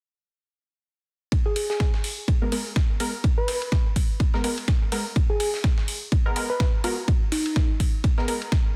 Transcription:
1.32 kick loud
1.32 ride medium
1.46 1.52 G#4 medium
1.56 1.65 G#4 medium
1.56 open hi-hat loud
1.56 ride medium
1.70 1.76 G#4 medium
1.70 snare soft
1.80 kick loud
1.80 snare loud
1.80 ride medium
1.94 snare soft
2.04 open hi-hat medium
2.28 kick loud
2.28 ride medium
2.42 2.50 G#3 medium
2.42 2.50 B3 medium
2.42 2.51 A#4 loud
2.52 2.65 G#3 medium
2.52 2.65 B3 medium
2.52 2.65 A#4 medium
2.52 open hi-hat medium
2.52 ride medium
2.76 kick loud
2.76 snare loud
2.76 ride medium
3.00 3.13 G#3 medium
3.00 3.13 B3 medium
3.00 3.13 A#4 medium
3.00 open hi-hat medium
3.00 ride medium
3.24 kick loud
3.24 ride medium
3.38 3.86 B4 medium
3.48 snare soft
3.48 open hi-hat loud
3.48 ride medium
3.62 ride soft
3.72 kick loud
3.72 snare medium
3.72 ride medium
3.96 kick medium
3.96 open hi-hat loud
3.96 ride medium
4.20 kick loud
4.20 ride medium
4.34 4.42 G#3 medium
4.34 4.42 B3 medium
4.34 4.42 A#4 medium
4.34 snare soft
4.44 4.57 G#3 medium
4.44 4.57 B3 medium
4.44 4.57 A#4 medium
4.44 open hi-hat loud
4.44 ride medium
4.58 ride soft
4.68 kick loud
4.68 snare loud
4.68 ride medium
4.92 5.05 G#3 medium
4.92 5.05 B3 medium
4.92 5.05 A#4 medium
4.92 snare soft
4.92 open hi-hat loud
4.92 ride medium
5.16 kick loud
5.16 ride medium
5.30 5.36 G#4 medium
5.40 5.49 G#4 medium
5.40 open hi-hat loud
5.40 ride medium
5.54 snare soft
5.64 kick loud
5.64 snare loud
5.64 ride medium
5.78 snare soft
5.88 open hi-hat loud
5.88 open hi-hat medium
6.12 kick loud
6.12 ride medium
6.26 6.34 G#3 medium
6.26 6.34 B3 medium
6.26 6.34 A#4 medium
6.36 6.49 G#3 medium
6.36 6.49 B3 medium
6.36 6.49 A#4 medium
6.36 open hi-hat loud
6.36 ride medium
6.50 6.66 B4 medium
6.60 kick loud
6.60 snare loud
6.60 ride medium
6.84 6.97 G#3 medium
6.84 6.97 B3 medium
6.84 7.03 F#4 medium
6.84 6.97 A#4 medium
6.84 open hi-hat loud
6.84 ride medium
7.08 kick loud
7.08 ride medium
7.32 7.70 D#4 medium
7.32 snare soft
7.32 open hi-hat loud
7.32 ride medium
7.46 ride soft
7.56 kick loud
7.56 snare loud
7.56 ride medium
7.80 kick medium
7.80 open hi-hat loud
7.80 ride medium
8.04 kick loud
8.04 ride medium
8.18 8.26 G#3 medium
8.18 8.26 B3 medium
8.18 8.26 A#4 medium
8.18 snare soft
8.28 8.41 G#3 medium
8.28 8.41 B3 medium
8.28 8.41 A#4 medium
8.28 open hi-hat loud
8.28 ride medium
8.42 ride soft
8.52 kick loud
8.52 snare loud
8.52 ride medium

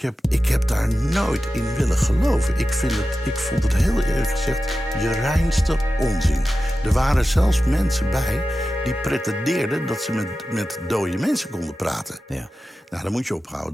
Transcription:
0.24 1.76 A#1 loud
0.24 3.77 G#4 medium
0.24 7.13 A#4 medium
0.24 7.12 C#5 medium
0.24 kick loud
0.24 closed hi-hat medium
0.47 closed hi-hat medium
0.69 closed hi-hat medium
0.91 closed hi-hat medium
1.13 clap loud
1.13 closed hi-hat medium
1.36 closed hi-hat medium
1.58 closed hi-hat medium
1.80 2.01 A#1 loud
1.80 kick medium
1.80 closed hi-hat medium
2.02 3.54 A#1 loud
2.02 kick loud
2.02 closed hi-hat medium
2.25 closed hi-hat medium
2.47 closed hi-hat medium
2.69 closed hi-hat medium
2.91 clap loud
2.91 closed hi-hat medium
3.14 closed hi-hat medium
3.36 closed hi-hat medium
3.58 3.79 A#1 loud
3.58 kick medium
3.58 closed hi-hat medium
3.80 5.32 D#1 loud
3.80 7.06 D#4 medium
3.80 7.32 G5 medium
3.80 kick loud
3.80 closed hi-hat medium
4.02 closed hi-hat medium
4.25 closed hi-hat medium
4.47 closed hi-hat medium
4.69 clap loud
4.69 closed hi-hat medium
4.92 closed hi-hat medium
5.14 closed hi-hat medium
5.36 5.57 D#1 loud
5.36 kick medium
5.36 closed hi-hat medium
5.58 6.22 D#1 loud
5.58 kick loud
5.58 closed hi-hat medium
5.80 closed hi-hat medium
6.02 closed hi-hat medium
6.25 6.89 D#1 loud
6.25 kick medium
6.25 closed hi-hat soft
6.36 closed hi-hat medium
6.47 clap loud
6.47 closed hi-hat medium
6.69 closed hi-hat medium
6.91 7.13 D#1 loud
6.91 kick medium
6.91 closed hi-hat medium
7.13 7.35 D#1 loud
7.13 kick medium
7.13 closed hi-hat medium
7.36 9.10 A#1 loud
7.36 11.67 G#4 medium
7.36 11.67 A#4 medium
7.36 11.67 C#5 medium

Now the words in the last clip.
heb, ik heb daar nooit in willen geloven. Ik, vind het, ik vond het heel eerlijk gezegd je reinste onzin. Er waren zelfs mensen bij die pretendeerden dat ze met, met dode mensen konden praten. Ja. Nou, dan moet je ophouden.